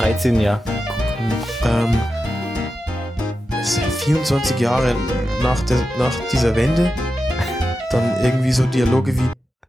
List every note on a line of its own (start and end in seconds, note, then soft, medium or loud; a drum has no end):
0.03 0.33 F2 medium
0.03 0.14 C3 medium
0.03 0.14 G3 medium
0.03 0.14 A#3 medium
0.03 0.14 D#4 medium
0.03 0.14 G4 loud
0.03 0.36 D#5 medium
0.34 0.51 D#2 medium
0.34 0.54 C3 medium
0.34 0.54 G3 medium
0.34 0.54 A#3 medium
0.34 0.55 D#4 medium
0.34 0.55 G4 medium
0.52 muted upright bass stroke soft
0.65 0.96 G#1 medium
0.65 0.77 C3 medium
0.65 0.77 G3 medium
0.65 0.77 A#3 medium
0.65 0.77 D#4 medium
0.65 0.78 G4 loud
0.65 0.88 F5 medium
0.87 1.01 D5 medium
0.97 1.15 A#1 medium
0.97 1.18 C3 medium
0.97 1.18 G3 medium
0.97 1.18 A#3 medium
0.97 1.18 D#4 medium
0.97 1.18 G4 medium
0.97 1.17 D#5 medium
1.16 1.33 G4 medium
1.16 muted upright bass stroke soft
1.28 1.59 B1 loud
1.28 1.40 C3 medium
1.28 1.40 G3 medium
1.28 1.40 A#3 medium
1.28 1.40 D#4 loud
1.28 1.41 G4 loud
1.28 1.50 A#4 medium
1.48 1.63 D5 medium
1.60 1.78 C2 medium
1.60 1.81 C3 medium
1.60 1.81 G3 medium
1.60 1.81 A#3 medium
1.60 1.81 D#4 medium
1.60 1.81 G4 medium
1.60 1.82 D#5 medium
1.79 1.95 F5 medium
1.79 muted upright bass stroke soft
1.92 2.23 D#2 loud
1.92 2.03 C3 medium
1.92 2.03 G3 medium
1.92 2.03 A#3 medium
1.92 2.03 D#4 loud
1.92 2.03 G4 medium
1.92 2.11 G5 medium
2.12 2.26 E5 medium
2.24 2.54 G2 medium
2.24 2.42 C3 medium
2.24 2.42 G3 medium
2.24 2.42 A#3 medium
2.24 2.42 D#4 medium
2.24 2.41 G4 medium
2.24 3.19 F5 medium
2.42 2.54 A#3 soft
2.42 2.55 D#4 soft
2.42 2.55 G4 medium
2.55 2.73 D#2 medium
2.55 2.66 C3 medium
2.55 2.66 G3 medium
2.55 2.66 A#3 loud
2.55 2.66 D#4 medium
2.55 2.66 G4 medium
2.75 muted upright bass stroke soft
2.86 3.16 F2 medium
2.86 3.07 F3 medium
2.86 3.07 C4 medium
2.86 3.07 D#4 medium
2.86 3.07 G#4 medium
3.17 3.48 G#2 medium
3.17 3.29 F3 medium
3.17 3.29 C4 medium
3.17 3.29 D#4 medium
3.17 3.30 G#4 medium
3.49 3.80 A#2 medium
3.49 3.68 F3 medium
3.49 3.69 G#3 medium
3.49 3.69 D4 medium
3.49 3.69 F4 medium
3.49 3.68 A#4 medium
3.49 3.68 G#5 medium
3.69 3.82 D4 soft
3.69 3.82 F4 medium
3.69 3.82 A#4 medium
3.69 3.85 F5 loud
3.80 4.11 F2 medium
3.80 3.93 F3 medium
3.80 3.93 G#3 medium
3.80 3.93 D4 medium
3.80 3.93 F4 medium
3.80 3.94 A#4 loud
3.80 4.03 D5 medium
4.02 4.17 A#4 medium
4.12 4.43 D#2 medium
4.12 4.33 D#3 medium
4.12 4.33 G3 medium
4.12 4.34 C4 medium
4.12 4.34 G4 medium
4.12 4.34 C5 medium
4.12 4.33 C5 medium
4.34 4.47 G#4 medium
4.44 4.75 G2 medium
4.44 4.55 D#3 medium
4.44 4.55 G3 medium
4.44 4.56 C4 loud
4.44 4.56 G4 medium
4.44 4.62 G4 medium
4.44 4.56 C5 medium
4.63 4.79 A#4 medium
4.76 5.07 G1 medium
4.76 4.94 D#3 medium
4.76 4.95 G3 medium
4.76 4.95 C4 medium
4.76 4.95 G4 medium
4.76 4.95 C5 medium
4.76 4.94 C5 medium
4.95 5.07 C4 soft
4.95 5.07 G4 medium
4.95 5.11 A#4 medium
4.95 5.07 C5 medium
5.07 5.38 G#1 loud
5.07 5.18 D#3 medium
5.07 5.19 G3 medium
5.07 5.19 C4 medium
5.07 5.19 G4 loud
5.07 5.27 B4 medium
5.07 5.19 C5 loud
5.27 5.42 C5 medium
5.39 5.70 A#1 medium
5.39 5.59 F3 medium
5.39 5.59 G#3 medium
5.39 5.60 C#4 medium
5.39 5.60 F4 medium
5.39 5.60 A#4 medium
5.39 5.58 C#5 medium
5.59 5.74 F4 soft
5.70 5.88 C#2 medium
5.70 5.81 F3 medium
5.70 5.82 G#3 medium
5.70 5.81 C#4 loud
5.70 5.82 F4 loud
5.70 5.92 G#4 medium
5.70 5.82 A#4 loud
5.88 6.06 C5 medium
5.88 muted upright bass stroke soft
6.01 6.19 D#2 medium
6.01 6.20 D#3 medium
6.01 6.20 A#3 medium
6.01 6.20 C#4 medium
6.01 6.21 G4 medium
6.01 6.19 A#4 medium
6.01 6.22 C#5 medium
6.20 6.34 C#4 soft
6.20 6.34 G4 soft
6.20 6.33 A#4 medium
6.20 6.37 F5 loud
6.20 muted upright bass stroke soft
6.33 6.64 C#2 medium
6.33 6.45 D#3 medium
6.33 6.45 A#3 medium
6.33 6.45 C#4 loud
6.33 6.45 G4 loud
6.33 6.45 A#4 loud
6.33 6.56 E5 medium
6.54 6.68 D5 medium
6.64 6.95 G#1 medium
6.64 6.85 G#3 medium
6.64 6.85 C4 medium
6.64 6.86 F4 medium
6.64 6.86 G#4 medium
6.64 6.86 D#5 medium
6.85 7.00 G#4 medium
6.96 7.27 C2 medium
6.96 7.07 G#3 medium
6.96 7.08 C4 medium
6.96 7.08 F4 medium
6.96 7.08 G#4 loud
6.96 7.18 C5 medium
7.17 7.32 D#5 medium
7.28 7.59 D#2 medium
7.28 7.47 G#3 medium
7.28 7.47 C4 medium
7.28 7.47 F4 medium
7.28 7.46 G#4 medium
7.28 7.49 F5 medium
7.47 7.60 C4 medium
7.47 7.60 F4 medium
7.47 7.60 G#4 medium
7.47 7.63 G5 medium
7.60 7.77 F2 medium
7.60 7.71 G#3 medium
7.60 7.71 C4 loud
7.60 7.71 F4 medium
7.60 7.71 G#4 medium
7.60 7.81 F#5 medium
7.78 8.55 E5 loud
7.78 muted upright bass stroke soft
7.91 8.22 G2 medium
7.91 8.11 C3 medium
7.91 8.11 G3 medium
7.91 8.12 A#3 medium
7.91 8.12 E4 medium
7.91 8.12 G4 medium
8.23 8.52 A#2 medium
8.23 8.34 C3 medium
8.23 8.34 G3 loud
8.23 8.34 A#3 medium
8.23 8.34 E4 medium
8.23 8.34 G4 medium
8.53 8.84 C3 medium
8.53 8.73 C3 medium
8.53 8.73 G3 medium
8.53 8.73 A#3 medium
8.53 8.73 E4 medium
8.53 8.72 G4 medium
8.73 8.85 A#3 medium
8.73 8.85 E4 medium
8.73 8.85 G4 medium
8.85 9.15 G2 loud
8.85 8.96 C3 loud
8.85 8.96 G3 loud
8.85 8.96 A#3 loud
8.85 8.97 E4 loud
8.85 8.97 G4 medium
9.16 9.33 F2 medium
9.16 9.33 F3 medium
9.16 9.33 C4 medium
9.16 9.33 D#4 medium
9.16 9.33 G#4 medium